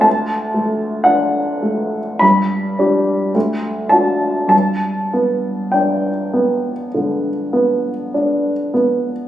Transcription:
<<
  \new Staff \with { instrumentName = "Upright piano" } { \time 4/4 \key g \major \tempo 4 = 51 a''4 fis''4 b''4. a''8 | a''4 g''2~ g''8 r8 | }
  \new Staff \with { instrumentName = "Upright piano" } { \time 4/4 \key g \major d,8 a8 d'8 a8 g,8 <d' g'>8 d,8 <d' fis'>8 | g,8 b8 d'8 b8 d8 b8 d'8 b8 | }
>>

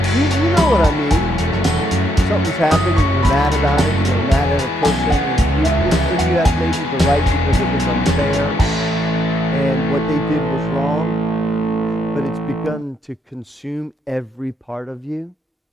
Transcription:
<<
  \new Staff \with { instrumentName = "Upright piano" } { \time 4/4 \key a \major \tempo 4 = 112 r4 b''8 a''8 gis''4 fis''4 | r4 dis'''8 cis'''8 b''4 a''4 | r4 gis''8 fis''4 e''8 e''8 fis''8 | gis''2. r4 |
a''1~ | a''1 | }
  \new Staff \with { instrumentName = "Overdriven electric guitar" } { \time 4/4 \key a \major fis8 cis''8 e'8 fis'8 e'8 a8 e'8 fis'8 | fis8 cis''8 e'8 fis'8 e'8 a8 e'8 fis'8 | e,8 b'8 cis'8 b8 cis'8 gis8 cis'8 b8 | e,8 b'8 cis'8 b8 cis'8 gis8 cis'8 b8 |
<a, e a cis' e'>1~ | <a, e a cis' e'>1 | }
  \new Staff \with { instrumentName = "Overdriven electric guitar" } { \time 4/4 \key a \major <fis, cis fis a cis' fis'>8 <fis a cis' fis'>8 <fis a cis' fis'>8 <fis a cis' fis'>4 <fis a cis' fis'>8 <fis, cis fis a cis' fis'>4 | <fis, cis fis a cis' fis'>8 <fis a cis' fis'>8 <fis a cis' fis'>8 <fis a cis' fis'>4 <fis a cis' fis'>8 <fis, cis fis a cis' fis'>4 | <e, b, e gis b gis'>8 <e gis b gis'>8 <e gis b gis'>8 <e gis b gis'>4 <e gis b gis'>8 <e, b, e gis b gis'>4 | <e, b, e gis b gis'>8 <e gis b gis'>8 <e gis b gis'>8 <e gis b gis'>4 <e gis b gis'>8 <e, b, e gis b gis'>4 |
<a, e a cis' e'>1~ | <a, e a cis' e'>1 | }
  \new Staff \with { instrumentName = "Picked electric bass" } { \clef bass \time 4/4 \key a \major fis,,4 cis,8 r8 e,,8 e,,16 fis,,16 e,,16 r16 fis,16 r16 | fis,8 r8 fis,,4 cis,4 fis,,16 fis,,8 r16 | e,,8 r8 b,,8 r8 cis,8 cis,16 e,,16 cis,16 r16 e,16 r16 | e,8 r8 e,,4 b,,4 e,,16 gis,,8 r16 |
a,,1~ | a,,1 | }
  \new DrumStaff \with { instrumentName = "Drums" } \drummode { \time 4/4 cymc8 hh8 <hh sn tamb>8 <hh bd>8 <hh bd>8 hh16 sn16 <hh sn tamb>8 <hh sn>8 | <hh bd>8 hh8 <hh sn tamb>8 <hh bd>8 <hh bd>8 hh16 sn16 <hh sn tamb>8 hh8 | <hh bd>8 hh8 <hh sn tamb>8 <hh bd>8 <hh bd>8 hh8 <hh sn tamb>8 <hh sn>8 | <hh bd>8 hh8 <hh sn tamb>8 <hh bd>8 <hh bd>8 hh8 <hh sn tamb>8 <hh sn>8 |
<cymc bd>4 r4 r4 r4 | r4 r4 r4 r4 | }
>>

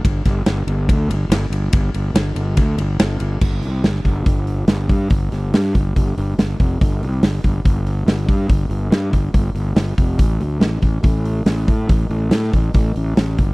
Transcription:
<<
  \new Staff \with { instrumentName = "Fingered electric bass" } { \clef bass \time 4/4 \key c \major \tempo 4 = 142 g,,8 g,,8 g,,8 g,,8 d,8 g,,8 g,,8 g,,8 | g,,8 g,,8 g,,8 g,,8 d,8 g,,8 g,,8 g,,8 | g,,8 c,8 g,,8 g,,8 g,,4 g,,8 g,8 | g,,8 g,,8 g,8 g,,8 g,,8 g,,8 g,,8 f,,8 |
g,,8 c,8 g,,8 g,,8 g,,4 g,,8 g,8 | g,,8 g,,8 g,8 g,,8 g,,8 g,,8 g,,8 f,,8 | a,,8 d,8 a,,8 a,,8 a,,4 a,,8 a,8 | a,,8 a,,8 a,8 a,,8 a,,8 a,,8 a,,8 g,,8 | }
  \new DrumStaff \with { instrumentName = "Drums" } \drummode { \time 4/4 <bd cymr>8 <bd cymr sn>8 <cymr sn>8 cymr8 <bd cymr>8 cymr8 <cymr sn>8 cymr8 | <bd cymr>8 cymr8 <cymr sn>8 cymr8 <bd cymr>8 cymr8 <cymr sn>8 cymr8 | <cymc bd>8 hho8 <hho sn>16 sn16 <hho bd>8 <hho bd>8 hho8 <hho sn>8 <hho bd>8 | <hho bd>8 <hho sn>8 <hho sn>16 sn16 <hho bd>8 <hho bd>8 hho8 <hho sn>8 <hho bd>8 |
<hho bd>8 hho8 <hho sn>8 <hho bd>8 <hho bd>8 hho8 <hho sn>8 <hho bd>8 | <hho bd>8 hho8 <hho sn>8 <hho bd>8 <hho bd>8 hho8 <hho sn>8 <hho bd>8 | <hho bd>8 hho8 <hho sn>8 <hho bd>8 <hho bd>8 hho8 <hho sn>8 <hho bd>8 | <hho bd>8 hho8 <hho sn>16 sn16 <hho bd>8 <hho bd>8 hho8 <hho sn>8 <hho bd>8 | }
>>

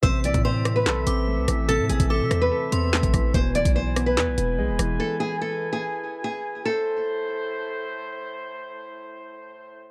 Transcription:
<<
  \new Staff \with { instrumentName = "Synth bell" } { \time 4/4 \key a \minor \tempo 4 = 145 e'''4 c'''4. d'''4. | e'''4 d'''4. c'''4. | r1 | r1 |
r1 | r1 | }
  \new Staff \with { instrumentName = "Nylon-string guitar" } { \time 4/4 \key a \minor c''8 d''8 c''8. b'2~ b'16 | a'8 gis'8 a'8. b'2~ b'16 | c''8 d''8 c''8. b'2~ b'16 | a'8 gis'8 a'8. gis'4~ gis'16 gis'4 |
a'2. r4 | r1 | }
  \new Staff \with { instrumentName = "Woodwind section" } { \time 4/4 \key a \minor <a c' a' e''>1~ | <a c' a' e''>1 | <e e' gis''>1~ | <e e' gis''>1 |
<a, a e' c''>1~ | <a, a e' c''>1 | }
  \new Staff \with { instrumentName = "Grand piano" } { \time 4/4 \key a \minor c8 e4 c'8 a'8 c'8 a8 e8 | c8 e4 c'8 a'8 c'8 a8 e8 | b,8 e4 b8 b'8 b8 gis8 e8~ | e2 r2 |
r1 | r1 | }
  \new Staff \with { instrumentName = "808-style bass" } { \clef bass \time 4/4 \key a \minor a,,8 b,,16 a,4~ a,16 b,,8 a,,8. c,16 a,,8~ | a,,16 a,16 a,,16 a,,8 c16 e,8 r8 e,8. a,,16 a,,8 | e,,8 d,,16 b,,4~ b,,16 e,16 b,,16 e,,8 b,,16 e,,16 e,,8 | r1 |
r1 | r1 | }
  \new DrumStaff \with { instrumentName = "Drums" } \drummode { \time 4/4 <hh bd>8 hh16 <hh bd>16 r8 <hh ss>8 <hc sn>8 hh8 r8 <hh ss>8 | hh8 hh16 <hh bd>16 r8 <hh ss>8 r8 hh8 <hc sn>16 <hh bd>16 <hh bd ss>8 | <hh bd>8 hh16 <hh bd>16 r8 <hh ss>8 <hc sn>8 hh8 r8 <hh ss>8 | r4 r4 r4 r4 |
r4 r4 r4 r4 | r4 r4 r4 r4 | }
>>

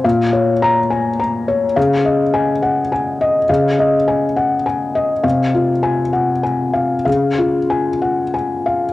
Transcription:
<<
  \new Staff \with { instrumentName = "Felt piano" } { \time 3/4 \key des \major \tempo 4 = 102 << { r4 bes''4 r4 | r4 aes''4 r4 | r2. | r4 aes''4 r4 |
r4 aes''4 r4 | } \\ { f''8 des''4 aes''8 bes''8 des''8 | f''8 ees''4 ges''8 aes''8 ees''8 | f''8 ees''8 aes''8 ges''8 aes''8 ees''8 | f''8 f'4 ges''8 aes''8 f''8 |
f''8 f'4 ges''8 aes''8 f''8 | } >> }
  \new Staff \with { instrumentName = "Felt piano" } { \clef bass \time 3/4 \key des \major bes,2. | des2. | des2. | c2. |
des2. | }
>>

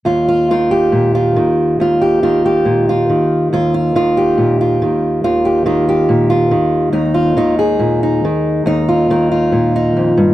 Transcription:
\new Staff \with { instrumentName = "Steel-string acoustic guitar" } { \time 4/4 \key ees \major \tempo 4 = 70 << { f'16 f'16 f'16 g'8 f'8. f'16 g'16 f'16 g'8 f'8. | f'16 f'16 f'16 g'8 f'8. f'16 g'16 f'16 g'8 f'8. | ees'16 f'16 ees'16 aes'8 ees'8. ees'16 f'16 ees'16 f'8 ees'8. | } \\ { ees,8 ees8 bes,8 ees8 ees,8 ees8 bes,8 ees8 | ees,8 ees8 bes,8 ees8 ees,8 ees8 bes,8 ees8 | ees,8 ees8 bes,8 ees8 ees,8 ees8 bes,8 f,16 g,16 | } >> }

